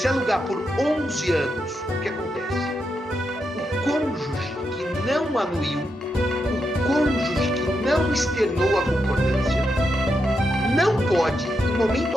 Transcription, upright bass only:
X:1
M:4/4
L:1/8
Q:"Swing" 1/4=198
K:Dmix
V:1 name="Upright bass" clef=bass
z8 | z8 | z8 | z8 |
z8 | D,,2 D,,2 D,,2 D,,2 | D,,2 D,,2 D,,2 D,,2 | C,,2 C,,2 C,,2 C,,2 |
C,,2 C,,2 C,,2 A,,,2 | D,,2 D,,2 D,,2 D,,2 |]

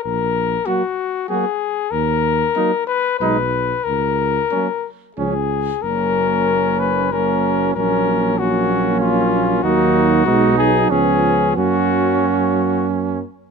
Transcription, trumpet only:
X:1
M:3/4
L:1/8
Q:1/4=93
K:F#
V:1 name="Trumpet"
z2 F2 F2 | z2 D2 D2 | z2 C2 C2 | C4 C2 |
C2 C4 | D2 D2 C2 | C4- C z |]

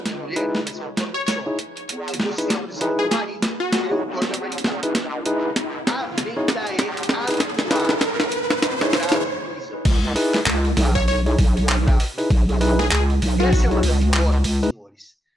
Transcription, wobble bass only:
X:1
M:4/4
L:1/16
Q:"Swing 16ths" 1/4=98
K:C#m
V:1 name="Wobble bass" clef=bass
C,,6 z6 E,,3 E,,- | E,, B,,,3 z4 E,,2 B,,,2 E,,3 C,, | C,,6 z6 E,,3 E,,- | E,, B,,,3 G,,,2 z2 C,,2 z6 |
C,,2 z2 C,,2 B,,,4 B,,,4 z2 | B,,,4 C,,2 B,,,4 C,,4 C,,2 |]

